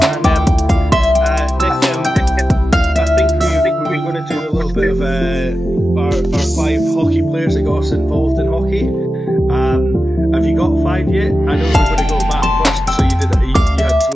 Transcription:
Already playing: D3 A3 E4 F4 C6
0.02 snare, clap, closed hi-hat
0.13 closed hi-hat
0.24 D2 G5 D6, kick, closed hi-hat
0.36 closed hi-hat
0.47 D2, kick, closed hi-hat
0.58 closed hi-hat
0.69 D2 F5, kick, closed hi-hat
0.92 C2 C3 C4 G4 E5 C6, kick, closed hi-hat
1.03 closed hi-hat
1.15 G5, closed hi-hat
1.26 closed hi-hat
1.37 closed hi-hat
1.48 closed hi-hat
1.60 A5 E6, closed hi-hat
1.82 snare, clap, closed hi-hat
1.94 closed hi-hat
2.05 G5 G6, closed hi-hat
2.16 C2, kick, closed hi-hat
2.27 closed hi-hat
2.39 closed hi-hat
2.50 C2, kick, closed hi-hat
2.73 D2 D3 D4 F4 F5 F6, kick, closed hi-hat
2.84 closed hi-hat
2.95 E5, closed hi-hat
3.07 closed hi-hat
3.18 closed hi-hat
3.29 closed hi-hat
3.40 E5 E6, open hi-hat
3.85 G5
4.30 F5
4.53 F1 F3 F4 A4 C5 A5
4.76 A3 G4
4.99 C4
5.21 F4 A4
5.44 F3
5.65 A3 G4
5.77 F2
5.89 F3
6.11 F1 F4
6.34 D2 D3 F4 D5 E5
6.56 F3 E4
6.79 A3
7.01 F2 D4 E4
7.24 D3
7.46 D2 F3 G4
7.69 D2 D3
7.91 D2 D4 F4
8.14 C2 C3 E4 G4 C5 C6
8.37 E3 G4
8.59 G3
8.81 C4 A4
9.05 C3
9.27 E3 G4
9.38 C2
9.49 C3
9.72 C2 C4
9.94 D2 D3 F3 F4 D5 A5
10.17 F3 E4
10.39 A3
10.62 D2 D4 E4
10.85 D3, reverse cymbal
11.07 D2 F3 G4
11.30 D2 D3
11.52 D2 D4 F4
11.74 F1 F5 A5, kick, closed hi-hat, downlifter
11.86 closed hi-hat
11.98 G5, closed hi-hat
12.09 closed hi-hat
12.20 closed hi-hat
12.31 closed hi-hat
12.42 A5 C6, closed hi-hat
12.65 snare, clap, closed hi-hat
12.76 closed hi-hat
12.87 G5 E6, closed hi-hat
12.99 F2, kick, closed hi-hat
13.10 closed hi-hat
13.22 closed hi-hat
13.33 F1, kick, closed hi-hat
13.55 D2 F5 D6, kick, closed hi-hat
13.67 closed hi-hat
13.78 E5, closed hi-hat
13.89 closed hi-hat
14.01 closed hi-hat

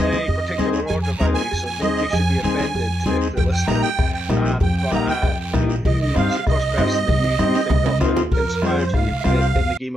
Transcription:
Already playing: C4 D#4 G#4 D#5
0.12 low conga, short guiro
0.27 F2, cowbell, high conga, long guiro
0.58 D#2 C4 D#4 G#4, cowbell, high conga, low conga, short guiro
0.73 short guiro
0.87 F2 G#5, cowbell, high conga, long guiro
1.03 G#5
1.18 D#2 C4 D#4 G#4 A#5, cowbell, high conga, short guiro
1.34 G#5, short guiro
1.51 F2, cowbell, high conga, long guiro
1.65 G#5
1.80 D#2 C4 D#4 G#4 D#5, cowbell, high conga, short guiro
1.97 short guiro
2.11 F2 G#5, cowbell, high conga, long guiro
2.43 D#2 C4 D#4 G#4 G#5, cowbell, high conga, short guiro
2.59 low conga, short guiro
2.74 F2, cowbell, high conga, long guiro
3.06 D#2 C4 D#4 G#4, cowbell, high conga, low conga, short guiro
3.21 short guiro
3.36 F2 G5, bombo low, cowbell, high conga, long guiro
3.52 G5
3.67 A#1 A#3 D#4 G4 A#5, bombo rim, cowbell, high conga, short guiro
3.82 G5, short guiro
3.99 F2, bombo low, bombo rim, cowbell, long guiro
4.13 G5
4.29 A#1 A#3 D#4 G4, bombo rim, cowbell, high conga, low timbale, short guiro
4.45 short guiro
4.60 F2 G5, bombo low, cowbell, high conga, long guiro
4.77 G5
4.91 A#1 A#3 D#4 G4 A#5, bombo rim, cowbell, high conga, short guiro
5.07 G5, low conga, short guiro
5.22 F2, bombo low, bombo rim, cowbell, high conga, long guiro
5.40 G5
5.53 A#1 A#3 D#4 G4, bombo low, bombo rim, cowbell, high conga, low conga, short guiro
5.69 short guiro
5.85 C2 D#5, bombo low, cowbell, high conga, long guiro
6.01 D#5
6.14 G2 C4 D#4 G4 F5, bombo rim, cowbell, high conga, short guiro
6.32 short guiro
6.47 C2 D#5, bombo low, bombo rim, cowbell, high conga, long guiro
6.77 G2 C4 D#4 G4, bombo rim, cowbell, high conga, low timbale, short guiro
6.93 short guiro
7.08 C2, bombo low, cowbell, high conga, long guiro
7.24 high conga
7.38 G2 C4 D#4 G4, bombo rim, cowbell, high conga, short guiro
7.54 high timbale, short guiro
7.70 C2, bombo low, bombo rim, cowbell, low conga, high timbale, long guiro
7.86 low conga, high timbale
8.00 D#2 C4 D#4 F4, bombo low, bombo rim, cowbell, low conga, low timbale, short guiro
8.17 low conga, low timbale, short guiro
8.31 F2 A#4, bombo low, cowbell, high conga, long guiro
8.62 C4 F4 G#4 C5, bombo rim, cowbell, high conga, short guiro
8.79 short guiro
8.94 G#2 F5, bombo low, bombo rim, cowbell, high conga, long guiro
9.09 C2
9.20 E5, bombo rim
9.24 C2 C4 F4 G4 F5, cowbell, high conga, low timbale, short guiro
9.40 short guiro
9.55 F2, bombo low, cowbell, high conga, long guiro

